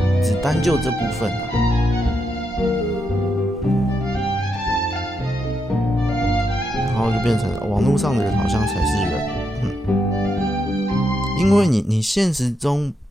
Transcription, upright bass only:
0.00 0.33 F#2 medium
0.50 0.84 F1 medium
1.02 1.35 A1 medium
1.53 1.87 A#1 medium
2.05 2.39 D2 medium
2.57 2.91 D#2 medium
3.09 3.43 G2 medium
3.62 3.96 C2 medium
4.14 4.48 G2 medium
4.66 5.00 F2 medium
5.19 5.52 C2 medium
5.70 6.04 A#1 medium
6.22 6.55 G1 medium
6.73 6.91 F1 medium
7.00 7.23 A#1 medium
7.24 7.49 C2 medium
7.51 7.75 D2 medium
7.76 8.11 D#2 medium
8.29 8.63 C#2 medium
8.81 9.15 D2 medium
9.33 9.67 A1 medium
9.84 10.19 G1 medium
10.37 10.71 D2 medium
10.91 11.25 C2 loud
11.43 11.69 G2 medium

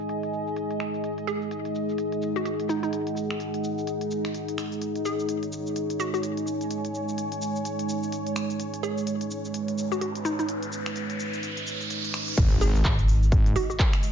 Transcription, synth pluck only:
1.27 1.94 G#4 medium
2.36 2.42 F#4 medium
2.45 2.54 F#4 medium
2.69 2.78 D#4 medium
2.83 2.89 D#4 medium
5.05 5.72 G#4 medium
6.00 6.09 F#4 medium
6.14 6.20 F#4 medium
8.83 9.50 G#4 medium
9.92 9.98 F#4 medium
10.01 10.10 F#4 medium
10.25 10.34 D#4 medium
10.39 10.45 D#4 medium
12.61 13.28 G#4 loud
13.56 13.65 F#4 medium
13.70 13.76 F#4 medium

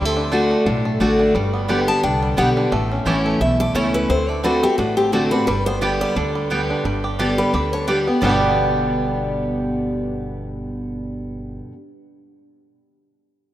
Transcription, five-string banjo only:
0.05 0.32 A3 medium
0.17 0.51 D4 medium
0.32 0.81 D3 medium
0.51 0.65 D4 medium
0.66 0.99 D4 medium
0.85 1.32 A3 medium
1.01 1.18 D4 medium
1.19 1.35 D4 medium
1.35 1.84 G3 medium
1.53 1.87 B3 medium
1.69 2.19 D3 medium
1.88 2.35 B3 medium
2.03 2.53 D4 medium
2.23 2.69 G3 medium
2.38 2.72 B3 medium
2.57 2.72 D4 medium
2.72 3.25 A3 medium
2.92 3.38 C#4 medium
3.07 3.56 G4 medium
3.26 3.59 A3 medium
3.41 3.91 E4 medium
3.60 4.07 A3 medium
3.76 4.09 C#4 medium
3.95 4.10 E4 medium
4.10 4.59 C4 medium
4.29 4.62 A3 medium
4.44 4.78 D4 medium
4.63 5.10 A3 medium
4.79 5.13 D4 medium
4.98 5.44 C4 medium
5.13 5.32 D4 medium
5.32 6.16 D4 medium
5.48 5.97 G3 medium
5.67 6.14 B3 medium
5.82 6.32 G4 medium
6.01 6.34 G3 medium
6.16 6.66 D4 medium
6.35 6.82 G3 medium
6.51 6.85 B3 medium
6.70 6.85 D4 medium
6.85 7.35 G3 medium
7.04 7.51 G4 medium
7.20 7.69 D4 medium
7.39 7.85 G3 medium
7.55 7.87 G4 medium
7.73 8.20 D4 medium
7.89 8.23 G4 medium
8.07 8.23 B3 medium
8.23 11.60 G3 medium
8.23 11.62 B3 medium
8.27 11.64 D4 medium
8.27 11.66 G4 medium

